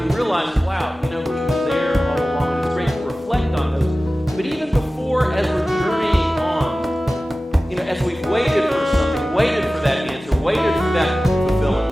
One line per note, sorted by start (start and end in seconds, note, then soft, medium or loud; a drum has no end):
0.00 0.54 D#4 medium
0.00 0.59 F#4 medium
0.00 0.54 A4 medium
0.10 0.32 C#3 medium
0.10 cajon bass medium
0.10 snare medium
0.21 cajon slap medium
0.33 0.56 D#3 medium
0.56 1.96 E2 medium
0.56 1.45 E2 medium
0.56 cajon bass medium
0.56 kick medium
0.56 cajon slap soft
0.80 1.49 B3 medium
0.80 cajon slap medium
1.02 1.48 E3 medium
1.02 1.71 E4 medium
1.02 cajon bass medium
1.26 1.48 B3 medium
1.26 1.37 F#4 medium
1.26 cajon slap medium
1.37 1.95 G#4 medium
1.49 2.40 E3 medium
1.49 2.19 B3 soft
1.49 1.69 D#4 medium
1.49 cajon bass medium
1.49 snare medium
1.69 2.17 C#4 medium
1.69 1.93 E4 soft
1.69 cajon slap medium
1.95 2.85 E2 loud
1.95 3.36 E2 medium
1.95 cajon bass loud
1.95 kick medium
1.95 cajon slap soft
2.16 2.40 B3 medium
2.16 2.87 B3 medium
2.16 cajon slap medium
2.40 2.86 E3 medium
2.40 3.07 B3 medium
2.40 3.09 E4 medium
2.40 cajon bass medium
2.63 3.32 G#4 medium
2.63 cajon slap medium
2.86 3.33 E3 medium
2.86 3.33 B3 soft
2.86 cajon bass medium
2.86 snare medium
3.10 3.32 E4 medium
3.10 cajon slap medium
3.33 4.23 D#2 loud
3.33 4.71 D#3 medium
3.33 3.80 F#3 medium
3.33 3.57 A3 medium
3.33 3.81 D#4 medium
3.33 4.05 B4 medium
3.33 cajon bass medium
3.33 kick medium
3.33 cajon slap soft
3.57 4.28 A3 medium
3.57 cajon slap medium
3.80 4.27 F#3 medium
3.80 4.50 D#4 medium
3.80 cajon bass medium
4.06 5.03 B4 medium
4.27 4.72 F#3 medium
4.27 4.98 A3 medium
4.27 cajon bass medium
4.27 snare medium
4.51 4.72 D#4 soft
4.51 cajon slap medium
4.73 5.63 D#2 loud
4.73 6.11 D#3 medium
4.73 kick medium
4.73 cajon bass medium
4.96 ride medium
5.00 5.68 A3 medium
5.10 cajon slap soft
5.20 5.67 F#3 medium
5.20 cajon bass medium
5.20 ride soft
5.24 6.13 F#4 medium
5.44 5.68 D#4 medium
5.44 8.25 B4 medium
5.44 cajon slap medium
5.57 cajon bass soft
5.66 6.12 F#3 medium
5.66 5.92 A3 soft
5.66 5.91 F#4 medium
5.66 cajon bass medium
5.66 snare soft
5.80 cajon bass medium
5.89 6.38 E4 medium
5.89 cajon slap medium
5.94 6.16 A3 medium
6.03 cajon slap medium
6.13 7.03 E2 medium
6.13 7.54 E2 medium
6.13 kick medium
6.13 cajon bass medium
6.13 cajon slap soft
6.37 6.61 B3 medium
6.37 6.63 D#4 medium
6.37 cajon slap medium
6.61 7.07 E3 medium
6.61 6.85 B3 medium
6.61 7.31 E4 medium
6.61 cajon bass medium
6.84 7.09 B3 medium
6.84 cajon slap medium
7.07 8.01 E3 medium
7.07 7.79 B3 medium
7.07 cajon bass medium
7.07 snare medium
7.30 7.52 E4 medium
7.30 cajon slap medium
7.53 8.43 E2 loud
7.53 8.94 E2 medium
7.53 kick medium
7.53 cajon bass loud
7.53 cajon slap soft
7.77 8.48 B3 medium
7.77 cajon slap medium
8.00 8.46 E3 medium
8.00 8.70 E4 medium
8.00 cajon bass medium
8.00 ride soft
8.24 8.47 B3 medium
8.24 8.91 G#4 medium
8.24 cajon slap medium
8.45 8.93 E3 medium
8.45 9.18 B3 medium
8.45 8.70 D#4 loud
8.45 cajon bass medium
8.45 snare medium
8.69 9.16 C#4 loud
8.69 8.91 E4 medium
8.69 cajon slap medium
8.93 9.82 D#2 medium
8.93 10.29 D#3 medium
8.93 kick medium
8.93 cajon bass medium
8.93 cajon slap soft
9.14 9.88 A3 medium
9.14 9.38 B3 medium
9.14 cajon slap medium
9.37 9.87 F#3 medium
9.37 10.08 D#4 medium
9.37 cajon bass medium
9.42 10.10 D#4 medium
9.63 10.30 B4 medium
9.63 cajon slap medium
9.85 10.78 F#3 medium
9.85 10.55 A3 medium
9.85 cajon bass medium
9.85 snare medium
10.09 10.31 D#4 medium
10.09 cajon slap medium
10.32 11.21 D#2 loud
10.32 11.69 D#3 medium
10.32 kick medium
10.32 cajon bass loud
10.32 cajon slap soft
10.55 11.25 A3 medium
10.55 10.82 E4 loud
10.55 cajon slap medium
10.78 11.23 F#3 medium
10.78 11.47 D#4 medium
10.78 11.05 F#4 loud
10.78 cajon bass medium
10.78 cajon slap soft
11.02 11.26 B3 medium
11.02 11.69 B4 medium
11.02 cajon slap medium
11.24 11.46 F#1 medium
11.24 11.68 F#3 medium
11.24 11.74 F#3 medium
11.24 11.90 A3 medium
11.24 cajon bass medium
11.24 snare medium
11.48 11.70 G#1 medium
11.48 11.69 D#4 medium
11.48 cajon slap medium
11.60 cajon slap soft
11.69 11.90 A1 medium
11.69 11.90 A2 medium
11.69 11.90 E3 medium
11.69 11.90 A4 medium